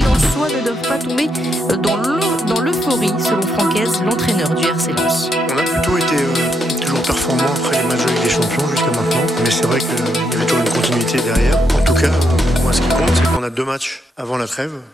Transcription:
Already playing: wobble bass E1, synth drone E3 B3 G4
0.06 synth stab E4 B4 E5, kick, high tom, tambourine
0.15 snare, open hi-hat, mid tom, ride, ride bell, tambourine
0.23 snare
0.32 synth drone E3 B3 F#4, closed hi-hat, crash
0.49 synth stab E4 B4 E5, closed hi-hat, tambourine
0.66 closed hi-hat
0.84 synth stab E4 B4 E5, open hi-hat, tambourine
1.01 closed hi-hat
1.09 tambourine
1.18 closed hi-hat, tambourine
1.35 closed hi-hat
1.44 tambourine
1.53 open hi-hat, tambourine
1.70 closed hi-hat
1.87 synth stab E4 B4 E5, closed hi-hat, tambourine
2.04 closed hi-hat
2.21 synth stab E4 B4 E5, open hi-hat, tambourine
2.39 closed hi-hat
2.47 tambourine
2.56 closed hi-hat, tambourine
2.73 closed hi-hat
2.82 tambourine
2.90 open hi-hat, tambourine
3.08 closed hi-hat
3.25 synth stab E4 B4 E5, closed hi-hat, tambourine
3.42 closed hi-hat
3.59 synth stab E4 B4 E5, open hi-hat, tambourine
3.77 closed hi-hat
3.85 tambourine
3.94 closed hi-hat, tambourine
4.11 closed hi-hat
4.20 tambourine
4.28 open hi-hat, tambourine
4.46 closed hi-hat
4.63 synth stab E4 B4 E5, closed hi-hat, tambourine
4.80 closed hi-hat
4.97 synth stab E4 B4 E5, open hi-hat, tambourine
5.15 closed hi-hat
5.23 tambourine
5.32 synth stab E4 B4 E5, closed hi-hat, tambourine
5.49 closed hi-hat
5.58 synth stab E4 B4 E5, tambourine
5.66 open hi-hat, tambourine
5.83 synth drone A4, closed hi-hat, ride
6.01 synth stab E4 B4 E5, closed hi-hat, ride, tambourine
6.18 closed hi-hat, ride
6.35 synth stab E4 B4 E5, open hi-hat, ride, tambourine
6.52 closed hi-hat, ride
6.61 snare, tambourine
6.70 closed hi-hat, ride, tambourine
6.78 ride
6.87 closed hi-hat, ride
6.96 snare, tambourine
7.04 open hi-hat, ride, tambourine
7.21 closed hi-hat, ride
7.30 ride
7.39 synth stab E4 B4 E5, closed hi-hat, tambourine
7.47 ride
7.56 closed hi-hat, ride
7.65 snare
7.73 synth stab E4 B4 E5, open hi-hat, tambourine
7.90 closed hi-hat, ride
7.99 snare, tambourine
8.08 snare, closed hi-hat, ride, tambourine
8.16 snare, ride
8.25 closed hi-hat, ride
8.34 tambourine
8.42 snare, open hi-hat, ride, tambourine
8.51 snare
8.59 closed hi-hat, ride
8.77 synth stab E4 B4 E5, closed hi-hat, ride, tambourine
8.94 closed hi-hat, ride
9.11 synth stab E4 B4 E5, open hi-hat, ride, tambourine
9.28 closed hi-hat, ride
9.37 snare, tambourine
9.46 closed hi-hat, ride, tambourine
9.54 ride
9.63 closed hi-hat, ride
9.71 snare, tambourine
9.80 open hi-hat, ride, tambourine
9.89 snare
9.97 closed hi-hat, ride
10.06 snare, tambourine
10.15 synth stab E4 B4 E5, closed hi-hat, ride, tambourine
10.32 closed hi-hat, ride
10.40 snare
10.49 synth stab E4 B4 E5, open hi-hat, tambourine
10.66 snare, closed hi-hat, ride
10.75 snare, ride, tambourine
10.84 snare, closed hi-hat, ride, tambourine
10.92 snare, ride
11.01 closed hi-hat, ride
11.09 tambourine
11.18 snare, open hi-hat, ride, tambourine
11.35 detuned saw bass E1, synth drone E3 B3 F#4, closed hi-hat, ride, riser
11.52 synth stab E4 B4 E5, cross-stick, closed hi-hat, ride, tambourine
11.70 snare, closed hi-hat, ride
11.78 cross-stick
11.87 detuned saw bass E2, synth stab E4 B4 E5, open hi-hat, ride, tambourine
11.96 cross-stick, tambourine
12.04 closed hi-hat, ride
12.13 snare
12.21 closed hi-hat, ride, tambourine
12.30 ride
12.39 detuned saw bass E1, snare, closed hi-hat, ride
12.47 snare
12.56 cross-stick, open hi-hat, ride, tambourine
12.73 closed hi-hat, ride
12.82 snare
12.90 detuned saw bass E1, synth stab E4 B4 E5, cross-stick, closed hi-hat, ride, tambourine
13.08 detuned saw bass E2, snare, closed hi-hat, ride
13.16 cross-stick, snare
13.25 synth stab E4 B4 E5, open hi-hat, tambourine
13.34 cross-stick, tambourine

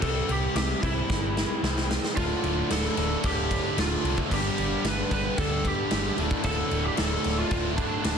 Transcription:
Already playing: overdriven electric guitar C3 G3 C4
0.00 fingered electric bass C2, distorted electric guitar C3 G3 C4, lead electric guitar A4, kick, crash
0.28 fingered electric bass C2, distorted electric guitar C3 G3 C4, lead electric guitar G4, crash
0.55 fingered electric bass C2, distorted electric guitar C3 G3 C4, lead electric guitar G4, snare, crash
0.81 fingered electric bass C2, distorted electric guitar C3 G3 C4, lead electric guitar E4, kick, crash
1.08 fingered electric bass G1, distorted electric guitar C3 G3 C4, kick, snare
1.35 distorted electric guitar C3 G3 C4, snare
1.62 fingered electric bass C2, distorted electric guitar C3 G3 C4, snare
1.78 snare
1.89 distorted electric guitar C3 G3 C4, snare
2.04 snare
2.16 fingered electric bass D1, distorted electric guitar D2 A2 D3, lead electric guitar F4, kick, crash
2.43 fingered electric bass D1, distorted electric guitar D2 A2 D3, crash
2.69 fingered electric bass D1, distorted electric guitar D2 A2 D3, lead electric guitar A4, snare, crash
2.96 fingered electric bass D1, distorted electric guitar D2 A2 D3, crash
3.22 fingered electric bass D1, distorted electric guitar D2 A2 D3, lead electric guitar G4, kick, crash
3.50 distorted electric guitar D2 A2 D3, kick, crash
3.76 fingered electric bass D1, distorted electric guitar D2 A2 D3, lead electric guitar F4, snare, crash
4.04 fingered electric bass C2, distorted electric guitar D2 A2 D3, crash
4.18 kick
4.31 fingered electric bass G1, distorted electric guitar G2 D3 G3, lead electric guitar G4, kick, crash
4.57 fingered electric bass G1, distorted electric guitar G2 D3 G3, crash
4.83 fingered electric bass G1, distorted electric guitar G2 D3 G3, snare, crash
4.89 lead electric guitar B4
5.09 fingered electric bass G1, distorted electric guitar G2 D3 G3, kick, crash
5.13 distorted electric guitar G2, lead electric guitar B4
5.36 fingered electric bass D2, distorted electric guitar G2 D3 G3, lead electric guitar A4, kick, crash
5.63 distorted electric guitar G2 D3 G3, lead electric guitar G4, kick, crash
5.89 fingered electric bass G1, distorted electric guitar G2 D3 G3, snare, crash
6.15 fingered electric bass D1, distorted electric guitar D2 A2 D3, crash
6.31 kick
6.43 fingered electric bass D1, distorted electric guitar D2 A2 D3, lead electric guitar A4, kick, crash
6.69 fingered electric bass D1, distorted electric guitar D2 A2 D3, crash
6.85 lead electric guitar G4
6.96 fingered electric bass D1, distorted electric guitar D2 A2 D3, lead electric guitar A4, snare, crash
7.22 fingered electric bass D1, distorted electric guitar D2 A2 D3, crash
7.38 lead electric guitar F4
7.49 fingered electric bass D1, distorted electric guitar D2 A2 D3, lead electric guitar F4, kick, crash
7.76 distorted electric guitar D2 A2 D3, lead electric guitar D4, kick, crash
8.03 fingered electric bass D1, distorted electric guitar D2 A2 D3, snare, crash

